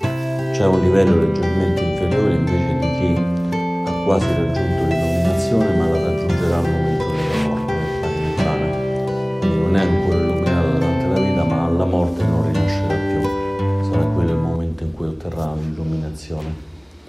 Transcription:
\new Staff \with { instrumentName = "Steel-string acoustic guitar" } { \time 6/8 \key c \major \tempo 4. = 58 << { e'8 g'8 b'4 g'8 d''8 | c'8 a'8 d''4 a'8 d''8 | e'8 g'8 e''4 g'8 d''8 | f'8 g'8 b'4 g'8 a'8 |
<g e' g' d''>8 g'8 b'4 g'8 d''8 | c'8 a'8 d''2 | d'8 g'8 b'2 | } \\ { c4. g4. | c4. f4. | c4. g4. | c4. a4. |
c4. g4. | c4. c8 r8 a,8 | g,4. g,8 a,8 b,8 | } >> }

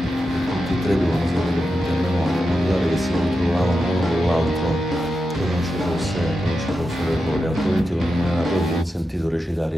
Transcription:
<<
  \new Staff \with { instrumentName = "Transistor combo organ" } { \time 4/4 \key f \minor \tempo 4 = 136 r2 ees'8 f'8 aes'8 <a' bes'>8~ | <a' bes'>8 bes'8 f'8 <ees' g'>2 r8 | <bes' d'' ees''>8 <des' bes'>8 <f' aes'>8 bes'2~ bes'8 | r1 |
r1 | }
  \new Staff \with { instrumentName = "Distorted electric guitar" } { \clef bass \time 4/4 \key f \minor <f, c f>8 <c f>8 <f, c f>8 <c f>4 <c f>8 <f, c f>4 | <c g c'>8 <g c'>8 <c g c'>8 <g c'>4 <g c'>8 <c g c'>4 | <bes, f bes>8 <f bes>8 <bes, f bes>8 <f bes>8 <ees bes ees'>8 <bes ees'>8 <ees bes ees'>4 | <f, c f>4. <g, d g>4 <des aes des'>8 <f, c>8 <f, c f>8~ |
<f, c f>8 <f, c>8 <aes, ees aes>8 r8 <f, c f>4 <ees bes ees'>4 | }
  \new Staff \with { instrumentName = "Fingered electric bass" } { \clef bass \time 4/4 \key f \minor f,,8 f,,8 f,,8 bes,,8 f,,8 f,,8 f,,8 b,,8 | c,8 c,8 c,8 c,8 c,8 c,8 c,8 c,8 | bes,,8 bes,,8 bes,,8 ees,8 ees,8 ees,8 ees,8 ees,8 | f,,4. g,,4 des,8 f,,8 f,,8~ |
f,,8 f,,8 aes,,8 r8 f,,4 ees,4 | }
  \new DrumStaff \with { instrumentName = "Drums" } \drummode { \time 4/4 <cymc bd>16 sn16 bd8 <cymc sn>8 bd8 <cymc bd>8 bd8 <cymc sn>4 | <cymc bd>16 sn8. <cymc sn>8 bd8 <cymc bd>8 bd8 <cymc sn>4 | <cymc bd>16 sn16 bd8 <cymc sn>8 bd8 <cymc bd>8 bd8 <cymc sn>4 | <cymc bd>16 sn8. <cymc sn>8 <cymc bd>8 cymc8 bd8 <cymc sn>4 |
<cymc bd>16 sn16 bd8 <cymc sn>8 bd8 <cymc bd>8 bd8 <cymc sn>4 | }
>>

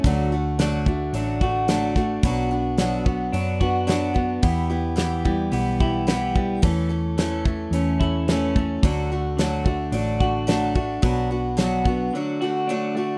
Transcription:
<<
  \new Staff \with { instrumentName = "Steel-string acoustic guitar" } { \time 4/4 \key d \major \tempo 4 = 109 <d fis a d' fis'>8 <a d' fis'>8 <d fis a d' fis'>8 <a d' fis'>8 <fis a d' fis'>8 <a d' fis'>8 <d fis a d' fis'>8 <a d' fis'>8 | <b, fis b d' fis'>8 <b d' fis'>8 <b, fis b d' fis'>8 <b d' fis'>8 <fis b d' fis'>8 <b d' fis'>8 <b, fis b d' fis'>8 <b d' fis'>8 | <e b e' g'>8 <b e' g'>8 <e b e' g'>8 <b e' g'>8 <e b e' g'>8 <b e' g'>8 <e b e' g'>8 <b e' g'>8 | <e a cis' a'>8 <a cis' a'>8 <e a cis' a'>8 <a cis' a'>8 <e a cis' a'>8 <a cis' a'>8 <e a cis' a'>8 <a cis' a'>8 |
<d fis a d' fis'>8 <a d' fis'>8 <d fis a d' fis'>8 <a d' fis'>8 <fis a d' fis'>8 <a d' fis'>8 <d fis a d' fis'>8 <a d' fis'>8 | <b, fis b d' fis'>8 <b d' fis'>8 <b, fis b d' fis'>8 <b d' fis'>8 <fis a d' fis'>8 <a d' fis'>8 <d fis a d' fis'>8 <a d' fis'>8 | }
  \new Staff \with { instrumentName = "Clean electric guitar" } { \time 4/4 \key d \major d4 d8 a8 d'8 fis'8 d'8 a8 | b,4 fis8 b8 d'8 fis'8 d'8 b8 | e,4 e8 g8 b8 e'8 b8 g8 | e4 e8 a8 cis'8 e'8 cis'8 a8 |
d4 d8 a8 d'8 fis'8 d'8 a8 | b,4 fis8 b8 d8 fis'8 d'8 a8 | }
  \new Staff \with { instrumentName = "Fingered electric bass" } { \clef bass \time 4/4 \key d \major d,2 a,,2 | b,,2 fis,2 | e,2 b,,2 | e,2 e,2 |
d,2 a,,2 | b,,2 r2 | }
  \new DrumStaff \with { instrumentName = "Drums" } \drummode { \time 4/4 <hho bd>4 <hho sn>8 bd8 hho8 bd8 <hho sn>8 <bd sn>8 | <hho bd>4 <hho sn>8 bd8 hho8 bd8 <hho sn>8 bd8 | <hho bd>4 <hho sn>8 bd8 hho8 bd8 <hho sn>8 bd8 | <hho bd>4 <hho sn>8 bd8 hho8 bd8 <hho sn>8 bd8 |
<hho bd>4 <hho sn>8 bd8 hho8 bd8 <hho sn>8 bd8 | <hho bd>4 <hho sn>8 bd8 r4 r4 | }
>>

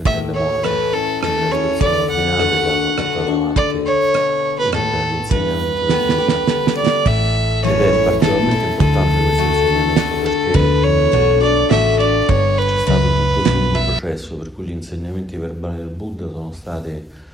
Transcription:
<<
  \new Staff \with { instrumentName = "Fiddle" } { \time 3/4 \key a \mixolydian \tempo 4 = 103 e''8 cis''8 b'8 a'8 a'8 cis''8 | d''8 fis''2 r8 | d''8 cis''4~ cis''16 b'16 a'4 | b'2~ b'8 d''8 |
e''4 cis''4 a'4 | a'2~ a'8 a'8 | b'8 cis''4 d''8 e''8 d''8 | cis''8 b'8 b'4. e''8 | }
  \new Staff \with { instrumentName = "Steel-string acoustic guitar" } { \time 3/4 \key a \mixolydian << { r4 <e a cis' e'>8 <cis' e'>8 <e a cis' e'>8 <cis' e'>8 | r4 <d a d' fis'>8 <d' fis'>8 <d a d' fis'>8 <d' fis'>8 | r2. | r4 <d g b g'>8 <b g'>8 <d g b g'>4 |
r4 <e a cis' e'>8 <cis' e'>8 <e a cis' e'>8 <cis' e'>8 | r4 <d a d' fis'>8 <d' fis'>8 <d a d' fis'>4 | r4 <d a d' fis'>8 <d' fis'>8 <d a d' fis'>8 <d' fis'>8 | r2. | } \\ { a,2 r4 | d2 r4 | d4 b,4 a,4 | g,2 r4 |
a,2 r4 | d2 r4 | d2 r4 | g,4 fis,4 g,4 | } >> }
  \new Staff \with { instrumentName = "Fingered electric bass" } { \clef bass \time 3/4 \key a \mixolydian r2. | r2. | r2. | r2. |
a,,2. | d,2. | d,4 b,,4 a,,4 | g,,4 cis,4 b,,4 | }
  \new DrumStaff \with { instrumentName = "Drums" } \drummode { \time 3/4 bd4 ss4 ss4 | bd4 ss4 ss4 | bd4 ss4 ss4 | bd4 \tuplet 3/2 { sn8 sn8 sn8 sn8 sn8 sn8 } |
<bd cymr>4 cymr4 <cymr sn>8 cymr8 | <bd cymr>4 cymr4 <cymr sn>8 cymr8 | <bd cymr>4 cymr4 <cymr sn>8 cymr8 | <bd cymr>4 cymr4 <cymr sn>8 cymr8 | }
>>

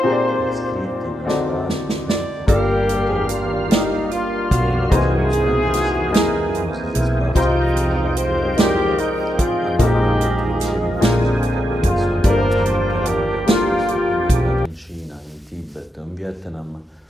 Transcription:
<<
  \new Staff \with { instrumentName = "Alto saxophone" } { \time 6/8 \key g \phrygian \tempo 4. = 49 c''2 r8 d''8 | bes'8. aes'16 g'4 f'8 ges'8~ | ges'8 gis'8 ges'8 gis'8. r16 e'8 | f'4 c''8 bes'4 aes'8 |
aes'2 r4 | c''4 bes'8 g'4 f'8 | }
  \new Staff \with { instrumentName = "Horn section" } { \time 6/8 \key g \phrygian << { c''2 r4 | g'4 f'8 ees'8 f'4 | gis'2~ gis'8 r8 | ees'4 f'8 g'8 ees'8 f'8 |
g'4 r4. f'8 | bes'8 f'8 g'8 f'8 f'8 g'8 | } \\ { <ees' f'>2 r4 | <bes d'>4. r8 <bes d'>4 | <dis' e'>2~ <dis' e'>8 r8 | <g aes>4. r4. |
ees'4. r4. | <d' f'>4. r4. | } >> }
  \new Staff \with { instrumentName = "Upright piano" } { \time 6/8 \key g \phrygian <c' g' aes' bes' c'' d''>4 r8 <fis c' ees' a' d''>4 r8 | <bes d' f' g' d''>4 r8 <bes f' g' d''>4 r8 | <e bes gis' c'' dis''>4 r8 <e bes gis' bes' dis''>4 r8 | <f ees' f' g' c''>4 r8 <aes ees' f' g' d''>4 r8 |
<aes bes ees' f' a' bes'>4 r8 <aes c' d' f' bes'>4 r8 | <g bes d' f' a' bes'>4 r8 <g bes d' f' a' bes'>4 r8 | }
  \new Staff \with { instrumentName = "Upright piano" } { \clef bass \time 6/8 \key g \phrygian bes,4. d4. | g,4. r4. | c4. r4. | c4. r4. |
bes,4. bes,4. | g,4. r4. | }
  \new Staff \with { instrumentName = "Tonewheel organ" } { \time 6/8 \key g \phrygian r2. | <g bes ees' f''>2. | <e bes c' gis'>2. | <f c' ees' g''>2. |
<f aes bes ees'>4. <d bes c' aes'>4. | <f bes d' g'>2. | }
  \new Staff \with { instrumentName = "Fingered electric bass" } { \clef bass \time 6/8 \key g \phrygian r2. | g,,2~ g,,8 ces,8 | c,2~ c,8 ces,8 | c,2~ c,8 a,,8 |
bes,,4. bes,,4 ges,,8 | g,,2~ g,,8 ces,8 | }
  \new DrumStaff \with { instrumentName = "Drums" } \drummode { \time 6/8 r4. sn8 sn16 sn16 sn8 | <hh bd>8 hh8 hh8 <hh sn>8 hh8 <hh bd>8 | <hh bd>8 hh8 <hh sn>8 <hh sn>8 hh8 hh8 | <hh bd>8 hh8 hh8 <hh sn>8 hh8 <hh bd>8 |
<hh bd>8 hh8 <hh sn>8 <hh sn>8 hh8 <hh bd>8 | <hh bd>8 hh8 hh8 <hh sn>8 hh8 <hh bd>8 | }
>>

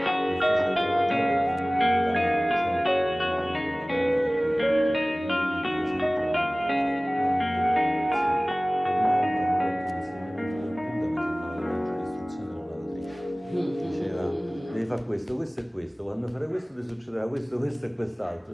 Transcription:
<<
  \new Staff \with { instrumentName = "Synth bell" } { \time 4/4 \key fis \major \tempo 4 = 85 r8 eis'''2~ eis'''8 gis'''4~ | gis'''8 r2. r8 | r1 | r1 |
r1 | }
  \new Staff \with { instrumentName = "Soft synth lead" } { \time 4/4 \key fis \major r8 dis''8 eis''4 fis''4 eis''4 | cis''4 r8 b'8 ais'8 cis''4 r8 | r8 dis''8 eis''4 fis''4. gis''8 | fis''2. r4 |
r1 | }
  \new Staff \with { instrumentName = "Ambient pad" } { \time 4/4 \key fis \major << { <gis' ais'>1 | dis'1 | <gis' ais'>1 | dis'1 |
<fis cis' gis' ais' eis''>1 | } \\ { <fis cis'>1~ | <fis cis'>1~ | <fis cis'>1~ | <fis cis'>1 |
r1 | } >> }
  \new Staff \with { instrumentName = "Clean electric guitar" } { \time 4/4 \key fis \major fis'8 fis'8 eis'8 cis'4 ais8 dis'8 eis'8 | fis'8 fis'8 dis'8 cis'4 ais8 dis'8 eis'8 | fis'8 fis'8 eis'8 cis'4 ais8 dis'8 eis'8 | fis'8 fis'8 dis'8 cis'4 ais8 dis'8 eis'8 |
<fis ais cis' fis'>1 | }
  \new Staff \with { instrumentName = "Fingered electric bass" } { \clef bass \time 4/4 \key fis \major fis,,8. fis,,8. cis,2 eis,,8 | fis,,8. fis,,8. ais,,2 r8 | fis,,8. fis,,8. cis,2 eis,,8 | fis,,8. fis,,8. ais,,2 r8 |
fis,,1 | }
>>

